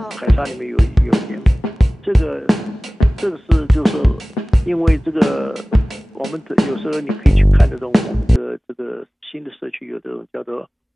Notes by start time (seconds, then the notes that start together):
0.11 closed hi-hat
0.30 kick
0.45 closed hi-hat
0.79 kick, closed hi-hat
0.97 kick
1.13 snare, closed hi-hat
1.46 kick, closed hi-hat
1.81 kick, closed hi-hat
2.15 kick, closed hi-hat
2.49 snare, closed hi-hat
2.84 closed hi-hat
3.03 kick
3.18 closed hi-hat
3.52 kick, closed hi-hat
3.70 kick, closed hi-hat
3.85 snare, closed hi-hat
4.05 kick
4.20 closed hi-hat
4.53 kick, closed hi-hat
4.87 kick, closed hi-hat
5.22 snare, closed hi-hat
5.56 closed hi-hat
5.75 kick
5.91 closed hi-hat
6.24 closed hi-hat
6.58 snare, closed hi-hat
6.93 closed hi-hat
7.26 G1, kick, closed hi-hat
7.60 kick, closed hi-hat
7.95 snare, closed hi-hat
8.14 A#1
8.29 A#1, open hi-hat